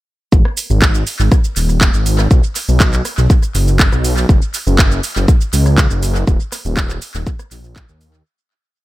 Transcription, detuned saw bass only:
0.32 G#1
0.70 G#1
1.20 G#1
1.56 D#1
1.94 G#1
2.31 B1
2.68 B1
3.18 B1
3.55 F#1
3.92 B1
4.29 F#1
4.67 F#1
5.16 F#1
5.53 C#2
5.91 F#1
6.27 D#1
6.65 D#1
7.15 D#1
7.51 A#1
7.89 D#2

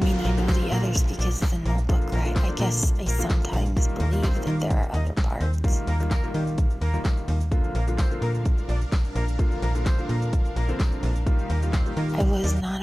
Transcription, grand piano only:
0.01 D3 F3 A#3 F4
0.37 D3 F3 A#3 G4
0.61 D3 F3 A#3 F4
1.89 D3 F3 A#3 F4
2.25 D3 F3 A#3 F4
2.48 D3 F3 A#3 D4
3.18 D3 F3 A#3 F4
3.76 D#3 G3 A#3 F4
4.12 D#3 G3 A#3 F4
4.36 D#3 G3 A#3 F4
5.64 D#3 G3 A#3 F4
6.00 D#3 G3 A#3 F4
6.23 D#3 G3 A#3 F4
6.93 D#3 G3 A#3 F4
7.51 D3 F3 A#3 F4
7.87 D3 F3 A#3 F4
8.11 D3 F3 A#3 F4
9.39 D3 F3 A#3 F4
9.75 D3 F3 A#3 F4
9.98 D3 F3 A#3 F4
10.68 D3 F3 A#3 C4
11.26 D#3 G3 A#3 F4
11.62 D#3 G3 A#3 F4
11.86 D#3 G3 A#3 F4

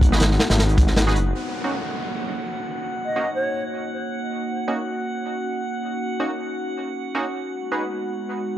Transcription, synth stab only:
0.12 D#4 F#4 G#4 B4
1.07 D#4 F#4 G#4 B4
1.64 A#3 C#4 D#4 F#4
3.16 A#3 C#4 D#4 F#4
4.68 A#3 C#4 D#4 F#4
6.20 A#3 C#4 D#4 F#4
7.15 A#3 C#4 D#4 F#4
7.72 D#4 F#4 G#4 B4

